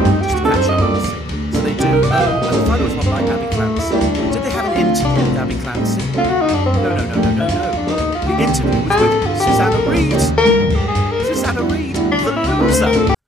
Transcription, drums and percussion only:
0.05 hi-hat pedal medium
0.05 ride medium
0.29 kick soft
0.29 ride medium
0.54 kick soft
0.54 hi-hat pedal medium
0.54 ride medium
0.68 ride medium
0.78 kick soft
0.78 ride medium
0.93 snare soft
1.04 kick soft
1.04 hi-hat pedal medium
1.04 ride medium
1.29 kick soft
1.29 ride medium
1.53 kick soft
1.53 hi-hat pedal medium
1.53 ride medium
1.68 ride medium
1.78 kick soft
1.78 ride medium
2.03 kick soft
2.03 hi-hat pedal medium
2.03 ride medium
2.12 snare soft
2.18 snare medium
2.18 ride medium
2.42 snare medium
2.52 snare medium
2.52 hi-hat pedal medium
2.66 kick medium
2.66 crash medium
3.01 kick soft
3.01 hi-hat pedal medium
3.01 ride medium
3.16 ride medium
3.27 kick soft
3.27 ride medium
3.52 kick soft
3.52 hi-hat pedal medium
3.52 ride medium
3.76 kick soft
3.76 ride medium
3.91 snare soft
4.01 kick soft
4.01 hi-hat pedal medium
4.01 ride medium
4.15 ride medium
4.26 kick soft
4.50 kick soft
4.50 hi-hat pedal medium
4.50 ride medium
4.75 kick soft
4.75 ride medium
5.00 kick soft
5.00 hi-hat pedal medium
5.00 ride medium
5.09 snare soft
5.15 snare medium
5.15 ride medium
5.25 kick soft
5.25 ride medium
5.50 kick soft
5.50 hi-hat pedal medium
5.50 ride medium
5.64 ride medium
5.74 kick soft
5.74 ride medium
5.99 kick soft
5.99 hi-hat pedal medium
5.99 ride medium
6.13 ride medium
6.24 kick soft
6.24 ride medium
6.49 kick soft
6.49 hi-hat pedal medium
6.49 ride medium
6.74 kick soft
6.74 ride medium
6.98 kick soft
6.98 hi-hat pedal medium
6.98 ride medium
7.13 ride medium
7.23 kick soft
7.23 ride medium
7.48 kick soft
7.48 hi-hat pedal medium
7.48 ride medium
7.63 ride soft
7.73 kick soft
7.73 ride medium
7.87 snare medium
7.98 kick soft
7.98 hi-hat pedal medium
7.98 ride medium
8.12 ride medium
8.22 kick soft
8.22 ride medium
8.47 kick soft
8.47 hi-hat pedal soft
8.47 ride medium
8.72 kick soft
8.72 ride medium
8.97 kick soft
8.97 hi-hat pedal medium
8.97 ride medium
9.12 ride medium
9.22 kick soft
9.22 ride medium
9.46 kick soft
9.46 hi-hat pedal medium
9.46 ride medium
9.71 kick soft
9.71 ride medium
9.96 kick soft
9.96 hi-hat pedal medium
9.96 ride medium
10.11 ride medium
10.21 mid tom medium
10.45 hi-hat pedal medium
10.45 high tom medium
10.60 floor tom medium
10.70 kick medium
10.70 crash medium
10.95 kick soft
10.95 hi-hat pedal medium
10.95 ride medium
11.20 kick soft
11.20 ride medium
11.44 kick soft
11.44 hi-hat pedal medium
11.44 ride medium
11.59 ride soft
11.69 kick soft
11.69 ride medium
11.94 kick soft
11.94 hi-hat pedal medium
11.94 ride medium
12.19 kick soft
12.19 ride medium
12.44 kick soft
12.44 hi-hat pedal medium
12.44 ride medium
12.68 kick soft
12.68 ride medium
12.93 kick soft
12.93 snare soft
12.93 hi-hat pedal medium
12.93 ride medium
13.07 kick medium
13.07 ride medium

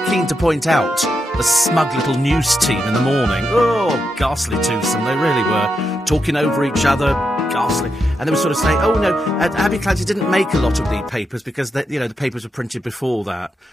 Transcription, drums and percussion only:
0.09 snare medium
0.09 closed hi-hat soft
0.40 kick medium
0.40 closed hi-hat medium
0.71 closed hi-hat soft
1.03 snare medium
1.03 closed hi-hat soft
1.34 kick medium
1.34 closed hi-hat soft
1.66 closed hi-hat soft
1.98 snare medium
1.98 closed hi-hat soft
2.31 kick medium
2.31 closed hi-hat soft
2.63 closed hi-hat soft
2.94 snare medium
2.94 closed hi-hat soft
3.26 kick medium
3.26 closed hi-hat soft
3.57 closed hi-hat soft
3.89 snare medium
3.89 closed hi-hat soft
4.20 kick medium
4.20 closed hi-hat soft
4.52 closed hi-hat soft
4.83 snare medium
4.83 closed hi-hat soft
6.11 kick medium
6.11 closed hi-hat soft
6.44 closed hi-hat soft
6.75 snare medium
6.75 closed hi-hat soft
7.07 kick loud
7.07 closed hi-hat soft
7.38 closed hi-hat soft
7.69 snare medium
7.69 closed hi-hat soft
8.01 kick medium
8.01 closed hi-hat soft
8.31 closed hi-hat soft
8.63 snare medium
8.63 closed hi-hat soft
8.95 kick medium
8.95 closed hi-hat medium
9.26 closed hi-hat soft
9.58 snare medium
9.58 closed hi-hat soft
9.90 kick medium
9.90 closed hi-hat medium
10.22 closed hi-hat soft
10.54 snare medium
10.54 closed hi-hat medium
10.85 kick loud
10.85 closed hi-hat medium

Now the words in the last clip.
keen to point out the smug little news team in the morning. Oh, ghastly twosome, they really were talking over each other, ghastly. And they were sort of saying, "Oh no, uh, Abbey Clancy didn't make a lot of the papers because the, you know the papers were printed before that."